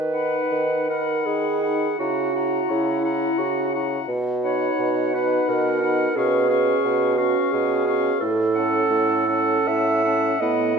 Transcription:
0.00 0.43 D#3 soft
0.00 0.91 B4 medium
0.13 0.87 D#4 soft
0.13 0.87 F#5 soft
0.13 0.87 B5 soft
0.51 1.17 D#3 medium
0.89 1.62 D#4 soft
0.89 1.28 A#4 medium
0.89 1.62 F#5 soft
0.89 1.62 B5 soft
1.26 1.91 D#3 soft
1.26 1.98 G#4 medium
1.62 1.98 D#4 soft
1.62 1.98 F#5 soft
1.62 1.99 B5 soft
1.98 2.62 C#3 medium
1.98 2.33 E4 soft
1.98 2.72 F#4 medium
1.98 2.35 F#5 soft
1.98 2.34 A#5 soft
2.34 3.02 E4 soft
2.34 3.03 F#5 soft
2.34 3.03 A#5 soft
2.70 3.31 C#3 medium
2.70 3.40 E4 medium
3.04 3.72 E4 soft
3.04 3.72 F#5 soft
3.04 3.72 A#5 soft
3.38 4.00 C#3 soft
3.38 3.73 F#4 medium
3.73 4.07 E4 soft
3.73 4.08 F#5 soft
3.73 4.08 A#5 soft
4.08 4.71 B2 medium
4.44 5.14 D#4 soft
4.44 5.16 C#5 medium
4.44 5.13 F#5 soft
4.44 5.13 B5 soft
4.79 5.41 B2 medium
5.15 5.82 D#4 soft
5.15 5.50 B4 medium
5.15 5.82 F#5 soft
5.15 5.82 B5 soft
5.48 6.09 B2 medium
5.48 6.18 A#4 medium
5.82 6.15 D#4 soft
5.82 6.16 F#5 soft
5.82 6.16 B5 soft
6.16 6.76 B2 medium
6.16 6.49 C#4 soft
6.16 7.19 G#4 medium
6.16 6.49 F5 soft
6.16 6.50 C#6 soft
6.50 7.17 C#4 soft
6.50 7.17 F5 soft
6.50 7.17 C#6 soft
6.85 7.37 B2 medium
7.18 7.86 C#4 soft
7.18 7.53 F#4 medium
7.18 7.86 F5 medium
7.18 7.87 C#6 medium
7.52 8.14 B2 medium
7.52 8.20 G#4 medium
7.87 8.21 C#4 soft
7.87 8.20 F5 medium
7.87 8.21 C#6 soft
8.21 8.83 A2 medium
8.21 9.69 A4 medium
8.55 9.28 C#4 soft
8.55 9.27 F#5 soft
8.55 9.28 A5 soft
8.91 9.59 A2 medium
9.28 10.04 C#4 soft
9.28 10.04 F#5 soft
9.28 10.04 A5 soft
9.68 10.33 A2 medium
9.68 10.42 E5 medium
10.05 10.41 C#4 soft
10.05 10.40 F#5 soft
10.05 10.41 A5 soft
10.41 10.79 A2 medium
10.41 10.77 B3 medium
10.41 10.79 D#5 medium
10.41 10.76 F#5 soft
10.41 10.76 B5 soft

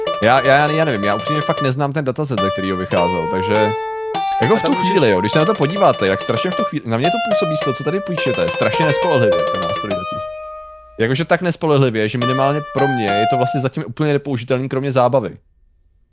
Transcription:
0.07 0.13 D5 medium
0.14 0.21 D5 medium
0.22 0.29 D5 medium
0.30 0.36 D5 medium
0.37 0.44 D5 medium
0.45 0.50 D5 medium
0.51 0.58 D5 medium
0.60 0.66 D5 soft
0.68 0.72 D5 medium
0.73 0.81 D5 soft
0.82 0.87 D5 soft
0.89 0.94 D5 soft
0.95 1.02 D5 medium
1.03 1.10 D5 soft
1.11 1.18 D5 medium
1.19 1.25 D5 soft
1.27 1.34 D5 medium
1.35 1.40 D5 medium
1.41 1.48 D5 medium
1.49 1.56 D5 medium
1.57 1.64 D5 medium
2.38 2.86 D5 loud
2.91 2.98 C5 medium
2.97 3.54 A#4 loud
3.55 4.14 A4 medium
4.14 4.42 G4 medium
4.42 4.69 A4 medium
4.72 5.32 A#4 medium
5.33 5.38 D5 medium
5.40 5.45 D5 medium
5.46 5.53 D5 medium
5.55 5.61 D5 medium
5.62 5.68 D5 medium
5.70 5.75 D5 medium
5.76 5.82 D5 medium
5.84 5.90 D5 medium
5.93 5.98 D5 medium
5.99 6.05 D5 medium
6.06 6.12 D5 medium
6.13 6.20 D5 soft
6.21 6.27 D5 medium
6.29 6.35 D5 medium
6.37 6.43 D5 medium
6.44 6.50 D5 medium
6.52 6.58 D5 medium
6.59 6.65 D5 medium
7.04 7.31 F5 loud
7.31 7.59 D#5 medium
7.61 8.15 D5 loud
8.17 8.25 C5 medium
8.26 8.33 C5 medium
8.34 8.40 C5 medium
8.41 8.47 C5 medium
8.48 8.53 C5 medium
8.54 8.61 C5 medium
8.62 8.71 C5 medium
8.73 8.82 A#4 loud
8.82 8.90 C5 medium
8.89 9.04 A#4 loud
9.02 9.31 C5 medium
9.32 9.38 D5 loud
9.39 9.46 D5 medium
9.47 9.53 D5 medium
9.54 9.61 D5 medium
9.62 9.68 D5 medium
9.69 9.75 D5 medium
9.76 9.85 D5 medium
9.91 11.32 D#5 medium
12.21 12.76 D5 medium
12.78 13.06 G5 loud
13.08 13.62 F5 loud

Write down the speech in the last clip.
Já, já, já nevím, já upřímně fakt neznám ten dataset, ze kterého vycházel, takže jako v tu můžeš... chvíli, jo, když se na to podíváte, jak strašně v tu chvíli, na mě to působí z toho, co tady půjčete, strašně nespolehlivě ten nástroj zatím. Jakože tak nespolehlivě, že minimálně pro mě je to vlastně zatím úplně nepoužitelný, kromě zábavy.